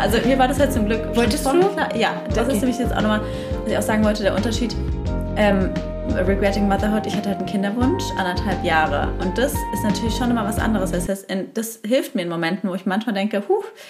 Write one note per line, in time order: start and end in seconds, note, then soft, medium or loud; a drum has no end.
0.00 0.54 F1 loud
0.00 0.34 F3 loud
0.00 2.27 F3 medium
0.00 2.27 A#3 medium
0.00 0.35 C4 loud
0.00 2.27 C4 medium
0.00 0.35 D#4 medium
0.00 2.27 D#4 medium
0.00 0.36 G4 loud
0.00 0.37 A#4 loud
0.08 kick medium
0.08 closed hi-hat soft
0.08 high conga medium
0.23 0.39 F5 loud
0.23 finger snap medium
0.23 snare loud
0.23 closed hi-hat medium
0.23 muted conga soft
0.42 muted conga soft
0.56 1.42 F1 medium
0.56 1.64 F3 medium
0.56 1.64 C4 medium
0.56 1.65 D#4 medium
0.56 1.65 G4 medium
0.56 1.58 D#5 loud
0.56 kick medium
0.56 closed hi-hat medium
0.56 high conga medium
0.56 low conga medium
0.61 0.66 G#4 medium
0.67 1.69 A4 medium
0.75 kick medium
0.92 closed hi-hat medium
0.92 muted conga soft
1.12 muted conga soft
1.26 kick loud
1.26 closed hi-hat medium
1.26 high conga medium
1.61 2.31 D#5 loud
1.61 finger snap medium
1.61 snare loud
1.61 closed hi-hat medium
1.61 muted conga soft
1.79 muted conga soft
1.79 high conga medium
1.95 closed hi-hat medium
1.95 low conga medium
2.15 snare soft
2.30 2.61 G1 loud
2.30 2.70 G3 medium
2.30 4.35 G3 medium
2.30 4.35 A#3 medium
2.30 2.71 D4 medium
2.30 4.35 F4 medium
2.30 2.71 F4 medium
2.30 2.71 A4 medium
2.30 2.72 A#4 medium
2.30 2.59 D5 loud
2.30 kick loud
2.30 closed hi-hat medium
2.30 muted conga soft
2.30 low conga medium
2.34 2.72 C5 loud
2.50 snare soft
2.58 2.67 E5 medium
2.66 3.00 F5 loud
2.66 closed hi-hat medium
2.82 3.34 G3 medium
2.82 3.35 D4 medium
2.82 3.35 F4 medium
2.82 3.36 A4 medium
2.82 3.36 A#4 medium
2.82 kick medium
2.82 closed hi-hat soft
2.82 high conga medium
2.86 3.29 A1 loud
2.86 3.37 D5 medium
2.99 4.71 C5 medium
2.99 finger snap medium
2.99 snare loud
2.99 closed hi-hat medium
2.99 muted conga soft
3.33 3.64 F1 medium
3.33 open hi-hat medium
3.33 high conga medium
3.33 low conga medium
3.51 4.36 G3 medium
3.51 4.37 D4 medium
3.51 4.37 F4 medium
3.51 4.38 A4 medium
3.51 4.38 A#4 medium
3.51 kick medium
3.51 closed hi-hat soft
3.55 4.38 C5 medium
3.69 3.85 G1 medium
3.69 closed hi-hat medium
3.88 4.02 A1 medium
3.88 muted conga soft
4.01 kick loud
4.01 snare soft
4.01 closed hi-hat medium
4.01 high conga medium
4.22 4.36 G1 medium
4.22 closed hi-hat soft
4.36 4.54 F#1 loud
4.36 4.93 F#3 medium
4.36 5.05 F#3 medium
4.36 4.93 C#4 medium
4.36 5.05 E4 medium
4.36 4.94 E4 medium
4.36 5.05 G#4 medium
4.36 4.94 G#4 medium
4.36 5.05 A#4 medium
4.36 finger snap loud
4.36 snare loud
4.36 closed hi-hat medium
4.40 4.95 A#4 medium
4.54 kick medium
4.54 muted conga soft
4.54 high conga medium
4.71 5.03 C2 medium
4.71 closed hi-hat medium
4.71 low conga medium
4.88 kick medium
4.88 closed hi-hat soft
5.04 6.06 F1 loud
5.04 5.86 F3 medium
5.04 7.79 F3 medium
5.04 5.87 C4 medium
5.04 7.79 C4 medium
5.04 5.87 D#4 medium
5.04 7.79 D#4 medium
5.04 5.88 G4 medium
5.04 7.79 A#4 medium
5.04 6.46 D#5 loud
5.04 kick loud
5.04 closed hi-hat medium
5.04 muted conga soft
5.04 low conga medium
5.09 5.88 A#4 medium
5.24 snare soft
5.24 muted conga soft
5.42 closed hi-hat medium
5.59 kick medium
5.59 closed hi-hat soft
5.59 high conga medium
5.75 finger snap loud
5.75 snare loud
5.75 closed hi-hat medium
5.75 muted conga soft
6.08 6.70 F1 loud
6.08 7.16 F3 medium
6.08 7.16 C4 medium
6.08 7.16 D#4 medium
6.08 7.17 G4 medium
6.08 kick medium
6.08 closed hi-hat medium
6.08 high conga medium
6.08 low conga medium
6.12 6.18 B4 medium
6.18 7.21 C5 medium
6.27 kick medium
6.43 7.13 G5 loud
6.43 closed hi-hat medium
6.43 muted conga soft
6.63 muted conga soft
6.77 kick medium
6.77 closed hi-hat medium
6.77 high conga medium
6.99 7.12 G1 medium
7.12 7.65 F5 loud
7.12 finger snap loud
7.12 snare loud
7.12 closed hi-hat medium
7.12 muted conga soft
7.30 muted conga soft
7.30 high conga medium
7.45 closed hi-hat medium
7.45 low conga medium
7.67 snare soft
7.80 8.12 G1 loud
7.80 8.21 G3 medium
7.80 9.86 G3 medium
7.80 9.86 A#3 medium
7.80 8.22 D4 medium
7.80 9.86 F4 medium
7.80 8.22 F4 medium
7.80 8.23 G4 medium
7.80 8.23 A#4 medium
7.80 8.46 A#5 loud
7.80 kick loud
7.80 closed hi-hat medium
7.80 low conga medium
7.85 8.24 C5 loud
7.99 snare soft
7.99 muted conga soft
8.17 muted upright bass stroke soft
8.17 closed hi-hat medium
8.34 8.81 F1 loud
8.34 8.86 G3 medium
8.34 8.87 D4 medium
8.34 8.87 F4 medium
8.34 8.88 A4 medium
8.34 8.88 A#4 medium
8.34 kick medium
8.34 closed hi-hat soft
8.34 high conga medium
8.39 8.89 C5 medium
8.50 9.16 G5 medium
8.50 finger snap medium
8.50 snare loud
8.50 closed hi-hat medium
8.50 muted conga soft
8.84 9.47 G1 medium
8.84 closed hi-hat medium
8.84 high conga medium
8.84 low conga medium
9.03 9.88 G3 medium
9.03 9.88 D4 medium
9.03 9.89 F4 medium
9.03 9.89 G4 medium
9.03 9.90 A#4 medium
9.03 kick medium
9.07 9.90 C5 medium
9.20 9.34 A5 loud
9.20 closed hi-hat medium
9.53 10.19 A#5 loud
9.53 muted upright bass stroke soft
9.53 kick medium
9.53 closed hi-hat medium
9.53 high conga medium
9.75 9.88 A1 loud
9.88 10.20 F#1 loud
9.88 10.57 E3 medium
9.88 10.44 F#3 medium
9.88 10.57 F#3 medium
9.88 10.45 C#4 medium
9.88 10.45 E4 medium
9.88 10.57 G#4 medium
9.88 10.46 G#4 medium
9.88 11.07 A#4 medium
9.88 finger snap loud
9.88 snare loud
9.88 closed hi-hat medium
9.88 muted conga soft
9.92 10.47 A#4 medium
10.06 kick medium
10.06 muted conga soft
10.06 high conga medium
10.21 10.54 C2 medium
10.21 10.88 F5 loud
10.21 closed hi-hat medium
10.21 low conga medium
10.43 snare soft
10.57 11.07 F1 loud
10.57 11.07 F3 medium
10.57 11.07 C4 medium
10.57 11.07 D#4 medium
10.57 11.07 G4 medium
10.57 kick loud
10.57 closed hi-hat medium
10.57 muted conga soft
10.57 low conga medium
10.61 11.07 A#4 loud
10.76 snare soft
10.76 muted conga soft
10.93 closed hi-hat medium